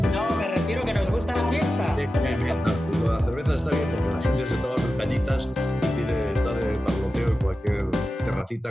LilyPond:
<<
  \new Staff \with { instrumentName = "Electric grand piano" } { \time 4/4 \key e \minor \tempo 4 = 114 <b d' e' g' d''>2~ <b d' e' g' d''>8 <b d' e' g' d''>8 <b d' e' g' fis''>4 | <b d' e' g' d''>2. <b d' e' g' d''>4 | <d' g' c''>2~ <d' g' c''>8 <d' g' c''>8 <d' g' e''>4 | <d' g' c''>2. <d' g' c''>4 | }
  \new Staff \with { instrumentName = "Analog synth bass" } { \clef bass \time 4/4 \key e \minor e,8 e,8 e,8 e,,8 e,8 e,8 g,8 g,8 | e,8 e,8 e,8 e,8 e,,8 e,8 e,8 e,8 | c,8 c,8 c,8 g,,8 c,8 c,8 d,8 d,8 | c,8 c,8 c,8 c,8 g,,8 c,8 g,,8 c,8 | }
  \new DrumStaff \with { instrumentName = "Drums" } \drummode { \time 4/4 <cymc hh bd>16 hh16 <hh sn>16 hh16 <hh sn>16 hh16 hh16 <hh bd>16 <hh bd>16 hh16 hh16 hh16 <hh sn>16 hh16 <hh bd>16 hh16 | <hh bd>16 hh16 hh16 hh16 <hh sn>16 hh16 <hh sn>16 <hh bd>16 <hh bd>16 hh16 <hh bd>16 hh16 <hh sn>16 hh16 <hh bd>16 hh16 | <hh bd>16 hh16 <hh sn>16 hh16 <hh sn>16 hh16 hh16 <hh bd>16 <hh bd>16 hh16 hh16 hh16 <hh sn>16 hh16 <hh bd>16 hh16 | <hh bd>16 hh16 hh16 hh16 <hh sn>16 hh16 <hh sn>16 <hh bd>16 <hh bd>16 hh16 <hh bd>16 hh16 <hh sn>16 hh16 <hh bd>16 hh16 | }
>>